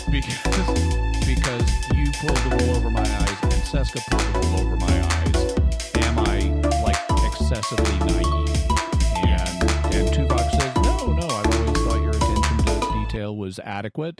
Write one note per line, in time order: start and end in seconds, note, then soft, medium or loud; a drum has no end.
0.00 5.58 A5 medium
0.07 0.20 A1 loud
0.22 closed hi-hat soft
0.30 open hi-hat loud
0.45 0.74 A1 medium
0.45 0.54 C#4 medium
0.45 0.54 E4 medium
0.45 0.54 F#4 medium
0.45 0.54 B4 loud
0.45 finger snap medium
0.45 closed hi-hat medium
0.53 clap loud
0.68 2.25 C#4 medium
0.68 2.25 E4 medium
0.68 2.25 F#4 medium
0.68 2.25 B4 medium
0.68 closed hi-hat soft
0.76 0.92 E2 medium
0.76 open hi-hat loud
0.91 1.32 A1 medium
0.91 closed hi-hat medium
1.14 open hi-hat medium
1.22 kick medium
1.22 open hi-hat loud
1.37 1.43 A1 loud
1.37 closed hi-hat medium
1.45 clap loud
1.60 kick loud
1.60 closed hi-hat medium
1.67 1.80 E1 medium
1.67 open hi-hat loud
1.83 closed hi-hat medium
1.90 2.03 A1 loud
1.90 kick loud
2.06 closed hi-hat soft
2.13 open hi-hat loud
2.28 2.57 A1 loud
2.28 2.34 C#4 medium
2.28 2.34 E4 medium
2.28 2.34 F#4 medium
2.28 2.34 B4 medium
2.28 finger snap medium
2.28 closed hi-hat medium
2.36 clap loud
2.51 2.93 C#4 medium
2.51 2.93 E4 medium
2.51 2.93 F#4 medium
2.51 2.93 B4 medium
2.51 closed hi-hat soft
2.59 2.76 E2 medium
2.59 finger snap medium
2.59 open hi-hat loud
2.74 3.16 A1 loud
2.74 closed hi-hat medium
2.97 3.02 C#4 medium
2.97 3.02 E4 medium
2.97 3.02 F#4 medium
2.97 3.02 E5 loud
2.97 closed hi-hat soft
3.05 open hi-hat loud
3.20 3.26 A1 loud
3.20 closed hi-hat medium
3.28 clap loud
3.43 3.52 C#4 medium
3.43 3.52 E4 medium
3.43 3.52 F#4 medium
3.43 3.52 B4 loud
3.43 kick loud
3.43 closed hi-hat medium
3.51 3.63 E1 medium
3.51 open hi-hat loud
3.66 closed hi-hat medium
3.74 3.86 A1 loud
3.89 closed hi-hat soft
3.97 open hi-hat loud
4.11 4.40 A1 loud
4.11 4.21 C#4 medium
4.11 4.21 E4 medium
4.11 4.21 F#4 medium
4.11 4.21 B4 loud
4.11 finger snap medium
4.11 closed hi-hat medium
4.19 clap loud
4.34 4.87 C#4 medium
4.34 4.87 E4 medium
4.34 4.87 F#4 medium
4.34 4.87 B4 medium
4.34 closed hi-hat soft
4.42 4.59 E2 medium
4.42 open hi-hat loud
4.57 4.88 A1 medium
4.57 closed hi-hat medium
4.80 open hi-hat medium
4.88 5.45 E2 loud
4.88 4.98 C#4 medium
4.88 4.98 E4 medium
4.88 4.98 F#4 medium
4.88 4.98 C#5 loud
4.88 kick medium
4.88 open hi-hat loud
5.03 closed hi-hat medium
5.11 clap loud
5.26 kick loud
5.26 closed hi-hat soft
5.34 5.50 C#4 loud
5.34 5.50 E4 medium
5.34 5.50 F#4 medium
5.34 5.50 B4 loud
5.34 open hi-hat loud
5.49 closed hi-hat medium
5.57 5.69 D2 loud
5.57 12.91 E5 medium
5.57 kick loud
5.72 closed hi-hat medium
5.80 open hi-hat loud
5.95 6.23 D2 medium
5.95 6.00 D4 medium
5.95 6.00 E4 medium
5.95 6.00 F4 medium
5.95 6.00 A4 medium
5.95 finger snap medium
5.95 closed hi-hat medium
6.03 clap loud
6.18 6.60 D4 medium
6.18 6.60 E4 medium
6.18 6.60 F4 medium
6.18 6.60 A4 loud
6.18 closed hi-hat soft
6.26 6.42 A1 medium
6.26 finger snap medium
6.26 open hi-hat medium
6.41 6.82 D2 loud
6.41 closed hi-hat medium
6.63 6.69 D4 medium
6.63 6.69 E4 medium
6.63 6.69 F4 medium
6.63 6.69 D5 loud
6.63 closed hi-hat soft
6.71 6.81 F5 medium
6.71 open hi-hat loud
6.86 6.93 D2 loud
6.86 6.91 F5 medium
6.86 closed hi-hat medium
6.94 clap loud
7.09 7.19 D4 medium
7.09 7.19 E4 medium
7.09 7.19 F4 medium
7.09 7.19 A4 medium
7.09 7.14 B5 medium
7.09 kick loud
7.09 closed hi-hat medium
7.17 7.30 A1 medium
7.17 7.27 B5 medium
7.17 open hi-hat loud
7.32 closed hi-hat medium
7.40 7.52 D2 loud
7.55 closed hi-hat medium
7.63 8.01 C#6 medium
7.63 open hi-hat loud
7.78 8.07 D2 loud
7.78 7.87 D4 medium
7.78 7.87 E4 medium
7.78 7.87 F4 medium
7.78 7.87 A4 loud
7.78 finger snap medium
7.78 closed hi-hat medium
7.86 clap loud
8.01 9.58 D4 medium
8.01 9.58 E4 medium
8.01 9.58 F4 medium
8.01 9.58 A4 medium
8.01 closed hi-hat soft
8.09 8.25 A1 medium
8.09 open hi-hat loud
8.24 8.65 D2 medium
8.24 8.29 C#6 medium
8.24 closed hi-hat medium
8.32 8.41 C#6 medium
8.47 open hi-hat medium
8.55 kick medium
8.55 open hi-hat loud
8.70 8.76 D2 loud
8.70 8.80 B5 medium
8.70 closed hi-hat medium
8.77 clap loud
8.92 kick loud
8.92 closed hi-hat medium
9.00 9.13 A1 medium
9.00 open hi-hat loud
9.15 9.61 A5 medium
9.15 closed hi-hat medium
9.23 9.36 D2 loud
9.23 kick loud
9.38 closed hi-hat medium
9.46 open hi-hat loud
9.61 9.90 D2 loud
9.61 9.67 D4 medium
9.61 9.67 E4 medium
9.61 9.67 F4 medium
9.61 9.67 A4 medium
9.61 finger snap medium
9.61 closed hi-hat medium
9.69 clap loud
9.84 10.26 D4 medium
9.84 10.26 E4 medium
9.84 10.26 F4 medium
9.84 10.26 A4 medium
9.84 closed hi-hat soft
9.92 10.09 A1 medium
9.92 open hi-hat loud
10.07 10.49 D2 loud
10.07 closed hi-hat medium
10.30 10.35 D4 medium
10.30 10.35 E4 medium
10.30 10.35 F4 medium
10.30 10.35 D5 loud
10.30 closed hi-hat soft
10.38 10.47 F5 medium
10.38 open hi-hat loud
10.53 10.59 D2 loud
10.53 10.58 F5 medium
10.53 closed hi-hat medium
10.61 clap loud
10.76 10.85 D4 medium
10.76 10.85 E4 medium
10.76 10.85 F4 medium
10.76 10.85 A4 loud
10.76 10.81 B5 medium
10.76 kick loud
10.76 closed hi-hat medium
10.84 10.96 A1 medium
10.84 10.93 B5 medium
10.84 open hi-hat loud
10.99 closed hi-hat medium
11.07 11.19 D2 loud
11.22 closed hi-hat medium
11.29 11.67 C#6 medium
11.29 open hi-hat loud
11.44 11.73 D2 loud
11.44 11.54 D4 medium
11.44 11.54 E4 medium
11.44 11.54 F4 medium
11.44 11.54 A4 loud
11.44 finger snap medium
11.44 closed hi-hat medium
11.52 clap loud
11.67 12.19 D4 medium
11.67 12.19 E4 medium
11.67 12.19 F4 medium
11.67 12.19 A4 medium
11.67 closed hi-hat soft
11.75 11.92 A1 medium
11.75 11.85 C#6 medium
11.75 finger snap medium
11.75 open hi-hat loud
11.90 12.32 D2 loud
11.90 11.95 C#6 medium
11.90 closed hi-hat medium
12.13 open hi-hat medium
12.21 12.31 D4 medium
12.21 12.31 E4 medium
12.21 12.31 F4 medium
12.21 12.31 B4 loud
12.21 12.31 B5 medium
12.21 kick medium
12.21 open hi-hat loud
12.36 12.60 D2 loud
12.36 12.41 B5 medium
12.36 closed hi-hat medium
12.44 clap loud
12.59 12.65 A1 loud
12.59 kick loud
12.59 closed hi-hat medium
12.67 12.83 D4 loud
12.67 12.83 E4 medium
12.67 12.83 F4 medium
12.67 12.83 A4 loud
12.67 cross-stick medium
12.67 open hi-hat loud
12.82 12.87 B5 medium
12.82 cross-stick medium
12.82 closed hi-hat medium
12.90 13.16 A1 medium
12.90 13.16 A5 medium
12.90 12.99 B5 medium